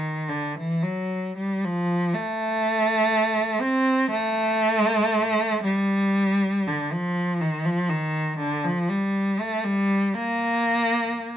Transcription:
0.00 0.28 D#3 medium
0.29 0.55 D3 medium
0.56 0.82 E3 medium
0.83 1.36 F#3 medium
1.37 1.63 G3 medium
1.65 2.15 F3 medium
2.15 3.61 A3 loud
3.61 4.11 C4 loud
4.11 5.60 A3 loud
5.64 6.66 G3 loud
6.67 6.92 D3 medium
6.92 7.41 F3 medium
7.41 7.65 D#3 medium
7.66 7.90 F3 loud
7.89 8.39 D#3 medium
8.39 8.63 D3 medium
8.64 8.89 F3 medium
8.89 9.39 G3 medium
9.39 9.64 A3 medium
9.64 10.13 G3 loud
10.14 11.36 A#3 loud

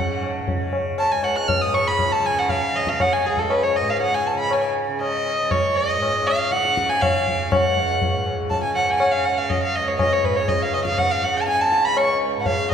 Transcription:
0.00 1.10 C#2 medium
0.00 1.65 G#2 medium
0.00 0.56 C#3 medium
0.00 0.19 F#5 loud
0.23 tabla na medium
0.48 tabla tin medium
0.48 tabla ge medium
0.56 2.19 C#3 medium
0.73 tabla na medium
0.98 1.13 A5 loud
0.98 tabla na medium
1.11 3.25 C#2 medium
1.11 1.25 G#5 loud
1.23 1.37 F#5 medium
1.23 tabla na medium
1.36 1.49 F#6 loud
1.48 1.63 F6 medium
1.48 tabla tin medium
1.48 tabla ge medium
1.61 3.80 G#2 medium
1.61 1.76 D#6 medium
1.74 1.89 C#6 loud
1.74 tabla na medium
1.88 2.13 B5 loud
1.99 tabla na medium
1.99 tabla ge medium
2.12 2.27 A5 loud
2.19 2.73 C#3 medium
2.26 2.40 G#5 loud
2.38 2.52 F#5 medium
2.49 2.78 F5 medium
2.49 tabla tin medium
2.49 tabla ge medium
2.73 4.35 C#3 medium
2.73 2.90 D#5 loud
2.73 tabla na medium
2.87 3.02 F5 medium
2.87 tabla ke medium
3.00 3.14 F#5 loud
3.00 tabla na medium
3.00 tabla ge medium
3.13 3.28 G#5 medium
3.25 5.41 C#2 medium
3.25 3.40 G#4 medium
3.25 tabla te medium
3.37 3.52 A4 medium
3.37 tabla ge medium
3.50 3.65 B4 medium
3.50 tabla na medium
3.63 3.78 C#5 medium
3.75 3.91 D#5 medium
3.75 tabla na medium
3.81 5.96 G#2 medium
3.90 4.01 F5 medium
4.00 4.16 F#5 medium
4.00 tabla na medium
4.14 4.28 G#5 medium
4.27 4.39 A5 medium
4.35 4.89 C#3 medium
4.39 4.54 B5 medium
4.51 4.64 G#5 medium
4.51 tabla na medium
4.89 6.50 C#3 medium
5.01 5.53 D#5 medium
5.01 tabla na medium
5.26 tabla na medium
5.41 7.57 C#2 medium
5.51 5.77 C#5 medium
5.51 tabla na medium
5.51 tabla ge medium
5.76 6.28 D#5 loud
5.96 8.11 G#2 medium
6.02 tabla na medium
6.27 6.53 F5 loud
6.27 tabla na medium
6.50 7.04 C#3 medium
6.50 6.91 F#5 loud
6.50 tabla te medium
6.65 tabla te medium
6.77 tabla ke medium
6.89 7.03 G#5 loud
6.89 tabla te medium
7.01 8.63 C#3 medium
7.01 7.53 F5 loud
7.01 tabla na medium
7.01 tabla ge medium
7.28 tabla ge medium
7.51 8.26 F#5 loud
7.51 tabla na loud
7.51 tabla ge loud
7.57 9.69 C#2 medium
8.02 tabla tin medium
8.02 tabla ge medium
8.12 10.23 G#2 medium
8.26 tabla na medium
8.50 8.62 A5 medium
8.50 tabla tin medium
8.50 tabla ge medium
8.63 9.17 C#3 medium
8.63 8.72 G#5 medium
8.72 8.88 F#5 loud
8.72 8.76 G#5 medium
8.72 tabla na medium
8.87 9.01 G#5 medium
8.99 9.13 F#5 medium
8.99 tabla na loud
9.11 9.26 F5 medium
9.17 10.77 C#3 medium
9.25 9.39 F#5 medium
9.25 tabla na medium
9.38 9.51 F5 medium
9.50 9.62 D#5 medium
9.50 tabla tin medium
9.50 tabla ge medium
9.63 9.77 F5 medium
9.70 11.83 C#2 medium
9.75 9.89 D#5 medium
9.88 9.99 C#5 medium
9.99 10.14 D#5 medium
9.99 tabla na medium
9.99 tabla ge medium
10.13 10.26 C#5 medium
10.23 12.36 G#2 medium
10.23 10.38 B4 medium
10.23 tabla ge medium
10.37 10.50 C#5 medium
10.48 10.63 D#5 medium
10.48 tabla tin medium
10.48 tabla ge medium
10.62 10.75 F5 medium
10.73 10.85 D#5 loud
10.73 tabla na medium
10.77 11.30 C#3 medium
10.85 11.00 F5 medium
10.85 tabla ke medium
10.98 11.12 F#5 loud
10.98 tabla na medium
10.98 tabla ge medium
11.11 11.25 F5 medium
11.22 11.38 F#5 medium
11.22 tabla te medium
11.30 12.74 C#3 medium
11.37 11.48 A5 loud
11.48 11.62 G#5 loud
11.48 tabla te medium
11.61 11.87 A5 loud
11.72 tabla te medium
11.83 12.74 C#2 medium
11.83 11.99 B5 loud
11.97 12.09 C#6 loud
11.97 tabla na loud
12.36 12.74 G#2 medium
12.36 12.47 F#5 medium
12.46 12.71 F5 loud
12.46 tabla tin medium
12.46 tabla ge medium

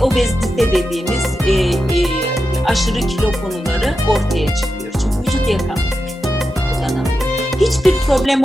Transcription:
0.00 0.18 G#3 medium
0.00 0.18 D#4 medium
0.00 1.07 F4 medium
0.00 0.75 C5 medium
0.11 0.51 F1 loud
0.11 1.40 F3 medium
0.11 0.22 C5 loud
0.11 kick loud
0.11 shaker medium
0.28 shaker medium
0.28 shaker soft
0.43 0.57 G#3 medium
0.43 3.01 C4 medium
0.43 0.57 F4 medium
0.43 0.57 G4 medium
0.43 cross-stick loud
0.43 closed hi-hat medium
0.43 shaker medium
0.60 0.72 F1 loud
0.60 0.70 D#5 medium
0.60 kick medium
0.60 shaker medium
0.75 1.72 C5 medium
0.75 cross-stick medium
0.75 shaker medium
0.92 shaker medium
1.07 1.34 C2 medium
1.07 1.21 G#3 medium
1.07 1.21 F4 medium
1.07 1.22 G4 medium
1.07 1.47 G#4 medium
1.07 1.19 F5 medium
1.07 closed hi-hat medium
1.07 shaker medium
1.25 cross-stick medium
1.25 shaker medium
1.40 1.93 C2 loud
1.40 2.69 C3 medium
1.40 1.51 D#5 medium
1.40 kick medium
1.40 shaker medium
1.57 shaker soft
1.57 shaker medium
1.72 1.86 C4 medium
1.72 1.86 F4 medium
1.72 1.86 G4 medium
1.72 3.36 C5 medium
1.72 closed hi-hat medium
1.72 shaker medium
1.89 1.99 F5 medium
1.89 kick loud
1.89 high timbale medium
1.89 shaker medium
2.04 3.65 F4 medium
2.04 2.51 C5 medium
2.04 cross-stick medium
2.04 shaker medium
2.22 high timbale medium
2.22 shaker medium
2.22 shaker soft
2.36 2.63 C2 loud
2.36 2.50 C4 medium
2.36 2.51 F4 medium
2.36 2.76 G4 medium
2.36 2.51 G4 medium
2.36 cross-stick medium
2.36 closed hi-hat medium
2.36 shaker soft
2.54 shaker medium
2.69 3.09 F1 loud
2.69 4.65 F3 medium
2.69 2.80 C5 loud
2.69 kick loud
2.69 shaker medium
2.86 shaker medium
2.86 shaker soft
3.01 3.15 G#3 medium
3.01 4.62 C4 medium
3.01 3.15 F4 medium
3.01 3.15 G4 medium
3.01 closed hi-hat medium
3.01 shaker medium
3.18 3.31 F1 loud
3.18 3.28 D#5 medium
3.18 kick medium
3.18 shaker medium
3.33 3.50 A#4 medium
3.33 cross-stick medium
3.33 shaker medium
3.50 4.05 C5 medium
3.50 shaker soft
3.50 shaker medium
3.65 3.92 C2 medium
3.65 3.79 G#3 medium
3.65 3.80 F4 medium
3.65 3.80 G4 medium
3.65 4.94 G#4 medium
3.65 3.77 F5 medium
3.65 kick loud
3.65 closed hi-hat medium
3.65 shaker medium
3.83 cross-stick loud
3.83 shaker medium
3.98 4.51 G#1 loud
3.98 5.34 G#3 medium
3.98 4.09 D#5 medium
3.98 shaker medium
4.15 cross-stick loud
4.15 shaker soft
4.15 shaker medium
4.30 4.44 C4 medium
4.30 4.44 F4 medium
4.30 4.44 G#4 medium
4.30 5.91 C5 medium
4.30 closed hi-hat medium
4.30 shaker medium
4.47 4.57 F5 medium
4.47 kick loud
4.47 shaker medium
4.62 5.34 D#4 medium
4.62 cross-stick medium
4.62 shaker medium
4.80 shaker medium
4.80 shaker soft
4.94 5.21 G#1 loud
4.94 5.08 C4 medium
4.94 6.23 F4 medium
4.94 5.08 F4 medium
4.94 5.09 G#4 loud
4.94 kick medium
4.94 closed hi-hat medium
4.94 shaker soft
5.12 shaker medium
5.27 5.67 F1 loud
5.27 6.55 F3 medium
5.27 5.38 C5 loud
5.27 kick loud
5.27 shaker medium
5.44 shaker medium
5.44 shaker soft
5.59 5.73 G#3 medium
5.59 7.20 C4 medium
5.59 5.73 F4 medium
5.59 5.73 G4 medium
5.59 cross-stick medium
5.59 closed hi-hat medium
5.59 shaker medium
5.76 5.89 F1 loud
5.76 5.86 F5 medium
5.76 kick loud
5.76 shaker medium
5.91 6.88 C5 medium
5.91 cross-stick medium
5.91 shaker medium
6.09 shaker medium
6.09 shaker soft
6.23 6.50 C2 medium
6.23 6.37 G#3 medium
6.23 6.37 F4 medium
6.23 6.38 G4 medium
6.23 6.63 G#4 medium
6.23 6.35 D#5 medium
6.23 closed hi-hat medium
6.23 shaker medium
6.41 cross-stick loud
6.41 shaker medium
6.56 7.09 C2 loud
6.56 7.92 C3 medium
6.56 6.67 F5 medium
6.56 kick medium
6.56 shaker medium
6.73 shaker soft
6.73 shaker medium
6.88 7.02 C4 medium
6.88 7.02 F4 medium
6.88 7.92 G4 medium
6.88 7.02 G4 medium
6.88 closed hi-hat medium
6.88 shaker medium
7.05 7.15 A#4 medium
7.05 kick medium
7.05 high timbale medium
7.05 shaker medium
7.20 8.26 C4 medium
7.20 7.67 C5 medium
7.20 cross-stick medium
7.20 shaker medium
7.38 high timbale medium
7.38 shaker medium
7.38 shaker soft
7.52 7.79 C2 loud
7.52 7.66 C4 medium
7.52 8.26 F4 medium
7.52 7.67 F4 medium
7.52 7.67 G4 medium
7.52 cross-stick medium
7.52 closed hi-hat medium
7.52 shaker medium
7.52 shaker soft
7.70 shaker medium
7.85 8.26 F1 loud
7.85 7.96 C5 loud
7.85 kick loud
7.85 crash loud
7.85 shaker medium
8.02 shaker medium
8.02 shaker soft
8.17 8.26 G#3 medium
8.17 8.26 C4 medium
8.17 8.26 F4 medium
8.17 8.26 G4 medium
8.17 closed hi-hat medium
8.17 shaker medium

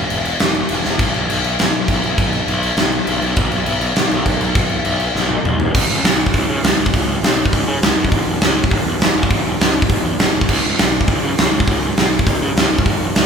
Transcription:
0.10 0.33 E1 medium
0.10 crash medium
0.25 crash medium
0.40 0.63 E1 medium
0.40 snare loud
0.40 crash medium
0.55 crash medium
0.69 0.81 E1 medium
0.69 crash medium
0.85 0.97 E1 medium
0.85 snare medium
0.99 1.10 B1 loud
0.99 kick loud
0.99 crash medium
1.14 1.26 B1 medium
1.14 crash soft
1.30 1.40 B1 loud
1.30 crash medium
1.44 1.55 B1 medium
1.44 crash medium
1.59 1.70 B1 medium
1.59 snare loud
1.59 crash medium
1.73 1.84 B1 medium
1.73 crash medium
1.88 1.99 B1 medium
1.88 kick medium
1.88 crash medium
2.03 2.14 B1 medium
2.03 crash medium
2.18 2.40 B1 medium
2.18 kick loud
2.18 crash medium
2.33 crash medium
2.48 2.70 B1 medium
2.48 crash medium
2.63 crash medium
2.77 2.99 B1 medium
2.77 snare loud
2.77 crash medium
2.92 crash medium
3.07 3.18 B1 medium
3.07 crash medium
3.22 3.33 B1 medium
3.22 crash medium
3.36 3.48 B1 loud
3.36 kick loud
3.36 crash medium
3.51 3.62 B1 medium
3.51 crash medium
3.65 3.77 B1 medium
3.65 crash medium
3.80 3.92 B1 loud
3.80 crash medium
3.95 4.07 B1 medium
3.95 snare loud
3.95 crash medium
4.11 4.22 B1 medium
4.11 crash medium
4.26 4.37 B1 medium
4.26 kick medium
4.26 crash medium
4.40 4.52 B1 loud
4.40 crash medium
4.55 4.77 B1 medium
4.55 kick loud
4.55 crash medium
4.69 crash soft
4.85 5.07 B1 medium
4.85 crash medium
5.00 crash medium
5.15 5.37 B1 medium
5.15 snare medium
5.30 high tom medium
5.44 5.56 B1 loud
5.44 mid tom medium
5.60 5.71 D#2 medium
5.60 floor tom medium
5.75 5.84 C#2 loud
5.75 kick loud
5.75 crash loud
5.90 5.99 C#2 medium
6.04 6.23 B1 loud
6.04 snare loud
6.04 open hi-hat medium
6.26 kick medium
6.34 6.44 C#2 medium
6.34 kick loud
6.34 open hi-hat medium
6.49 6.58 C#3 medium
6.64 6.73 C#2 loud
6.64 snare loud
6.64 open hi-hat medium
6.79 6.88 C#2 medium
6.86 kick loud
6.94 7.03 C#2 loud
6.94 kick loud
6.94 open hi-hat medium
7.07 7.16 C#2 medium
7.22 7.41 B1 medium
7.22 snare loud
7.22 open hi-hat medium
7.45 kick medium
7.53 7.62 C#2 medium
7.53 kick loud
7.53 open hi-hat medium
7.68 7.77 C#3 medium
7.82 7.92 C#2 loud
7.82 snare loud
7.82 open hi-hat medium
7.97 8.06 F#2 medium
8.05 kick medium
8.12 8.21 E1 loud
8.12 kick loud
8.12 open hi-hat medium
8.27 8.36 E1 medium
8.41 8.60 C#2 medium
8.41 snare loud
8.41 open hi-hat medium
8.64 kick medium
8.71 8.81 E1 loud
8.71 kick loud
8.71 open hi-hat medium
8.85 8.95 E2 medium
9.00 9.09 E1 medium
9.00 snare loud
9.00 open hi-hat medium
9.16 9.25 E1 loud
9.23 kick loud
9.31 9.40 E1 loud
9.31 kick loud
9.31 open hi-hat medium
9.45 9.54 E1 medium
9.60 9.78 C#2 loud
9.60 snare loud
9.60 open hi-hat medium
9.82 kick loud
9.89 9.99 E1 medium
9.89 kick loud
9.89 open hi-hat medium
10.05 10.14 E2 medium
10.19 10.29 E1 loud
10.19 snare loud
10.19 open hi-hat medium
10.35 10.44 E1 medium
10.41 kick medium
10.49 10.58 C#2 loud
10.49 kick loud
10.49 crash loud
10.65 10.74 C#2 medium
10.79 10.97 B1 medium
10.79 snare loud
10.79 open hi-hat medium
11.01 kick medium
11.07 11.17 C#2 loud
11.07 kick loud
11.07 open hi-hat medium
11.23 11.32 C#3 medium
11.38 11.48 C#2 loud
11.38 snare loud
11.38 open hi-hat medium
11.52 11.61 C#2 loud
11.60 kick loud
11.67 11.77 C#2 loud
11.67 kick loud
11.67 open hi-hat medium
11.82 11.91 C#2 medium
11.97 12.15 B1 medium
11.97 snare loud
11.97 open hi-hat medium
12.19 kick loud
12.27 12.36 C#2 loud
12.27 kick loud
12.27 open hi-hat medium
12.42 12.51 C#3 medium
12.57 12.65 C#2 loud
12.57 snare loud
12.57 open hi-hat medium
12.72 12.81 C#2 medium
12.79 kick medium
12.86 12.95 E1 loud
12.86 kick loud
12.86 open hi-hat medium
13.01 13.10 E1 medium
13.15 13.25 C#2 medium
13.15 snare loud
13.15 open hi-hat medium

